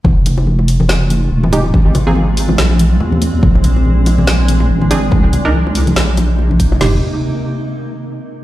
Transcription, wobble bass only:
X:1
M:4/4
L:1/8
Q:"Swing 16ths" 1/4=142
K:Fdor
V:1 name="Wobble bass" clef=bass
F,,,6 E,,,2 | A,,,4 B,,,2 E,,2 | B,,,6 A,,,2 | C,,4 B,,,4 |
F,,, z6 z |]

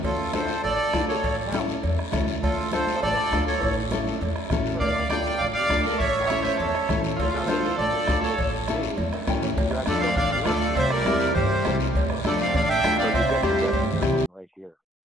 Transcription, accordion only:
X:1
M:4/4
L:1/8
Q:1/4=202
K:Dm
V:1 name="Accordion"
[FA]2 [Ac]2 [Ad]3 [A^c]- | [A^c] z6 z | [FA]2 [Ac]2 [Ad]3 [A^c]- | [A^c] z6 z |
[df]2 [dg]2 [df] [df]2 [Bd] | [^ce]2 [ce] [ce] [Ac]3 z | [FA] [FA] [Ac]2 [Ad]3 [A^c]- | [A^c] z6 z |
z2 [Ad] [df] [df] [df] [Ad]2 | [ce] [Bd]3 [Gc]3 z | z2 [Ad] [df] [df] [eg]2 [df] | [ce]2 [Gc]3 z3 |]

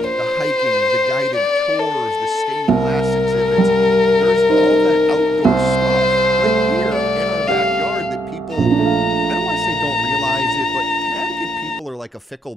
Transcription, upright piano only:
X:1
M:3/4
L:1/8
Q:1/4=62
K:Bb
V:1 name="Upright piano"
[Fd]6 | C,,2 G,2 [Ec]2 | C,,2 A,2 [Gf]2 | [B,,,B,,A,Df]6 |]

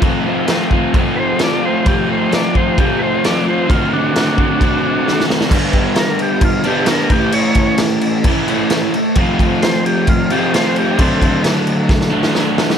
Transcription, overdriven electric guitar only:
X:1
M:4/4
L:1/8
Q:1/4=132
K:Flyd
V:1 name="Overdriven electric guitar"
[F,A,CF] [A,CF] [F,A,CF] [A,CF] [F,A,CF]2 [F,A,CF] [A,CF] | [F,A,CF] [A,CF] [F,A,CF] [A,CF] [F,A,CF]2 [F,A,CF] [A,CF] | [D,A,C^F] [A,CF] [D,A,CF] [A,CF] [D,A,CF]2 [D,A,CF] [A,CF] | [K:Amix] [G,,D,G,B,D]4- [G,,D,G,B,D] [G,,D,G,B,D] [G,,D,G,B,D] [A,,E,A,CE]- |
[A,,E,A,CE]4 [A,,E,A,CE] [A,,E,A,CE]2 z | [=F,A,=C=F]4- [F,A,CF] [F,A,CF] [F,A,CF]2 | [D,F,A,D]4- [D,F,A,D] [D,F,A,D] [D,F,A,D]2 |]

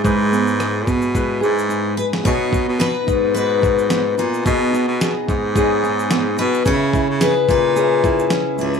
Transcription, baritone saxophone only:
X:1
M:4/4
L:1/16
Q:"Swing 16ths" 1/4=109
K:B
V:1 name="Baritone saxophone" clef=bass
G,,6 B,,4 G,,4 z2 | B,,3 B,,2 z G,,8 A,,2 | B,,3 B,,2 z G,,8 B,,2 | C,3 C,2 z A,,6 z2 C,,2 |]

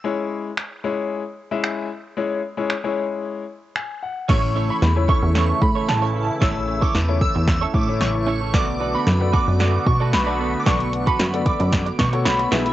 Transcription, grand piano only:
X:1
M:4/4
L:1/16
Q:1/4=113
K:Bdor
V:1 name="Grand piano"
[G,CEc]3 z3 [G,CEc]3 z2 [G,CEe]3 z2 | [G,CEc]2 z [G,CEc] z [G,CEc]4 z3 g2 f2 | [A,CEc]3 z2 [A,CEc] [A,CEc]4 z6 | [A,CEc]3 z2 [A,CEc] [A,CEA]3 z2 [A,CEc]3 z2 |
[B,FAd]3 z2 [B,FAd] [B,Ad]4 z6 | [B,FAd]3 z2 [B,FAd] [B,FAd]3 z2 [B,FAc]3 [B,EGe]2 |]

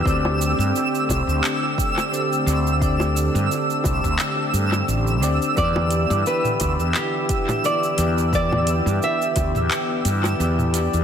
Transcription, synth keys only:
X:1
M:4/4
L:1/8
Q:"Swing 16ths" 1/4=87
K:Em
V:1 name="Synth keys"
[D,CGd]6 [D,CGd] [D,CGd] | [D,CGd]6 z [D,CGd] | [E,B,Gd]6 [E,B,Gd] [E,B,Gd] | [E,B,Gd]6 [E,B,Gd] [E,B,Gd] |]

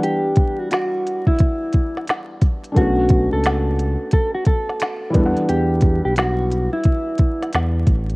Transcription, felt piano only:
X:1
M:4/4
L:1/8
Q:"Swing 16ths" 1/4=88
K:Edor
V:1 name="Felt piano"
[E,G,B,Df]6- [E,G,B,Df] z | [A,B,CDF]6- [A,B,CDF] [E,G,B,DEf]- | [E,G,B,DEf]6- [E,G,B,DEf] z |]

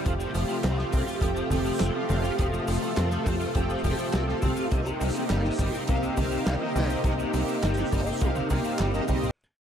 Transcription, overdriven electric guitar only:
X:1
M:4/4
L:1/16
Q:1/4=103
K:F
V:1 name="Overdriven electric guitar" clef=bass
F, F, F, F, C F, C F F, F, F, F, C F, C F | F, F, F, F, C F, C F F, F, F, F, C F, C F | C, C, C, C, G, C, G, C C, C, C, C, G, C, G, C | C, C, C, C, G, C, G, C C, C, C, C, G, C, G, C |]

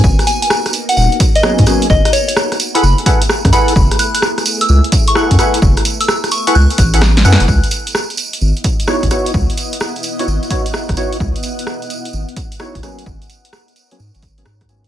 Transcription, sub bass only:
X:1
M:4/4
L:1/16
Q:"Swing 16ths" 1/4=129
K:C#m
V:1 name="Sub bass" clef=bass
G,,, z6 z D,,, z4 G,, z2 | G,,, z6 z F,,, z4 F,, z2 | F,,, z6 z C,, z4 F,, z2 | F,,, z6 z C,, z A,,,4 F,, F,,, |
C,, z6 z G,,, z4 G,,, z2 | C,, z6 z G,,, z4 G,,, z2 | C,, z6 z G,,, z4 G,,, z2 | G,,, z6 z G,, G,,,3 G,,4 |]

